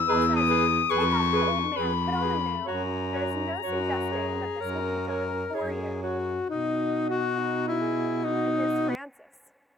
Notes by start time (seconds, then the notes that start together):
Already playing: E6
0.08 E2 G#4 B4
0.36 D#6
0.49 G#4 B4
0.90 F2 G#4 B4 C#6
1.33 G#4 B4
1.76 F2 G#4 B4 B5
2.20 G#4 B4
2.66 F#2 F#4 C#5 A#5
3.13 F#4 C#5
3.62 F#2 F#4 C#5
4.10 G#4 C#5
4.60 F#2 A#4 C#5
5.07 A#4 C#5
5.54 F#2 G#4 C#5
6.02 F#4 C#5
6.48 B2 D#4 F#4 D#5
7.09 F#4
7.38 D#4
7.68 E4
7.80 G#4
8.22 D#4 F#4
8.89 B3